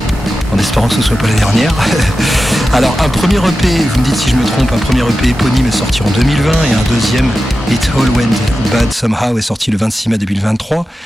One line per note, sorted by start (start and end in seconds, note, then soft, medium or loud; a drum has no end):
0.09 0.24 E1 loud
0.09 kick loud
0.09 open hi-hat medium
0.25 0.40 B1 medium
0.25 snare loud
0.41 0.55 E1 medium
0.41 kick loud
0.41 open hi-hat medium
0.56 0.72 B1 loud
0.56 snare loud
0.74 0.88 E1 medium
0.74 kick loud
0.74 open hi-hat medium
0.89 1.04 E1 medium
0.89 snare loud
1.05 1.20 D2 medium
1.05 kick loud
1.05 open hi-hat medium
1.21 1.38 E1 medium
1.21 snare medium
1.38 1.52 A1 loud
1.38 kick loud
1.38 open hi-hat medium
1.38 crash medium
1.52 1.68 E1 medium
1.52 snare loud
1.70 1.84 A1 medium
1.70 kick loud
1.70 open hi-hat medium
1.85 2.00 E2 medium
1.85 snare loud
2.02 2.16 A1 loud
2.02 kick loud
2.02 open hi-hat medium
2.17 2.32 A1 medium
2.17 snare loud
2.34 2.49 G1 medium
2.34 kick loud
2.34 open hi-hat medium
2.50 2.65 A1 medium
2.50 snare loud
2.66 2.81 A1 loud
2.66 kick loud
2.66 open hi-hat medium
2.82 2.97 E1 medium
2.82 snare loud
2.99 3.13 A1 medium
2.99 kick loud
2.99 open hi-hat medium
3.14 3.29 E2 loud
3.14 snare loud
3.30 3.45 A1 loud
3.30 kick loud
3.30 open hi-hat soft
3.46 3.61 A1 medium
3.46 snare loud
3.63 3.78 G1 medium
3.63 kick loud
3.63 open hi-hat medium
3.79 3.94 D2 medium
3.79 snare loud
3.95 4.10 D2 loud
3.95 kick loud
3.95 open hi-hat medium
4.11 4.27 A1 medium
4.11 snare loud
4.27 4.43 D2 loud
4.27 kick loud
4.27 open hi-hat medium
4.44 4.59 A2 loud
4.44 snare loud
4.59 4.75 D2 loud
4.59 kick loud
4.59 open hi-hat medium
4.76 4.91 D2 medium
4.76 snare loud
4.91 5.07 C2 medium
4.91 kick loud
4.91 open hi-hat medium
5.08 5.23 D2 medium
5.08 snare loud
5.23 5.39 E1 medium
5.23 kick loud
5.23 open hi-hat medium
5.40 5.55 B1 medium
5.40 snare loud
5.56 5.72 E1 loud
5.56 kick loud
5.56 open hi-hat medium
5.73 5.88 B1 medium
5.73 snare loud
5.89 6.04 E1 medium
5.89 kick loud
5.89 open hi-hat medium
6.06 6.21 E1 medium
6.06 snare loud
6.21 6.36 D2 loud
6.21 kick loud
6.21 snare medium
6.38 6.53 D2 medium
6.38 floor tom medium
6.53 6.66 C2 medium
6.53 kick loud
6.53 crash loud
6.53 crash medium
6.69 6.82 C2 medium
6.69 snare loud
6.78 kick medium
6.86 6.98 C2 loud
6.86 kick loud
6.86 crash medium
7.01 7.14 C2 medium
7.01 snare loud
7.18 7.30 C2 medium
7.18 kick loud
7.18 crash medium
7.34 7.47 C2 medium
7.34 snare loud
7.51 7.63 C2 medium
7.51 kick loud
7.51 crash medium
7.66 7.79 G1 medium
7.66 snare loud
7.83 7.95 C2 loud
7.83 kick loud
7.83 crash medium
7.99 8.11 C2 medium
7.99 snare loud
8.07 kick medium
8.15 8.27 C2 loud
8.15 kick medium
8.15 crash medium
8.31 8.43 C2 medium
8.31 snare loud
8.47 8.60 C2 loud
8.47 kick loud
8.47 crash medium
8.64 8.76 C2 medium
8.64 snare loud
8.79 8.92 C2 medium
8.79 kick loud
8.79 crash medium